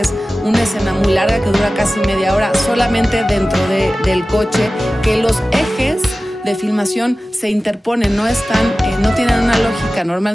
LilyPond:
<<
  \new Staff \with { instrumentName = "Analog polysynth" } { \time 4/4 \key fis \minor \tempo 4 = 120 gis'4. cis''8 cis''8 b'8 b'8 cis''8~ | cis''4. fis''8 fis''8 e''8 e''8 a'8~ | a'4. cis''4 b'8 a'8 fis'8~ | fis'2.~ fis'8 r8 |
r8 cis''4 fis''8 e''8 fis''8 cis''4 | }
  \new Staff \with { instrumentName = "Analog synth pad" } { \time 4/4 \key fis \minor << { fis'1 | gis'1 | fis'1 | r1 |
fis'1 | } \\ { <cis gis a>1~ | <cis gis a>1 | <d a b>1 | r1 |
<cis gis a>1 | } >> }
  \new Staff \with { instrumentName = "Analog synth bass" } { \clef bass \time 4/4 \key fis \minor fis,,16 r16 fis,,16 r16 fis,,16 r16 fis,,16 fis,,16 fis,,16 r16 fis,,16 fis,,16 fis,,16 r16 e,,16 r16 | fis,,16 r16 fis,,16 r16 fis,,16 r16 fis,,16 fis,,16 fis,,16 r16 fis,,16 fis,,16 fis,,16 r16 a,,16 r16 | b,,16 r16 b,,16 r16 b,,16 r16 b,,16 b,,16 b,,16 r16 b,,16 b,,16 b,,16 r16 a,,16 r16 | r1 |
fis,,16 r16 fis,,16 r16 fis,,16 r16 fis,,16 fis,,16 fis,,16 r16 fis,,16 fis,,16 fis,,16 r16 e,,16 r16 | }
  \new DrumStaff \with { instrumentName = "Drums" } \drummode { \time 4/4 <hh bd>8 hh8 <hh sn>8 hh8 <hh bd>8 <hh bd>8 <hh sn>8 hh8 | <hh bd>8 hh8 <hh sn>8 hh8 <hh bd>8 <hh bd>8 <hh sn>8 hh8 | <hh bd>8 hh8 <hh sn>8 hh8 <hh bd>8 <hh bd>8 <hh sn>8 hh8 | <cymc bd>4 r4 r4 r4 |
<cymc bd>8 hh16 hh16 <hh sn>8 <hh bd>16 hh16 <hh bd>8 <hh bd>16 hh16 <hc hh sn>8 hho16 hh16 | }
>>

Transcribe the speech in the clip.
es una escena muy larga que dura casi media hora, solamente dentro de- del coche, que los ejes de filmación se interponen, no están, eh, no tienen una lógica normal.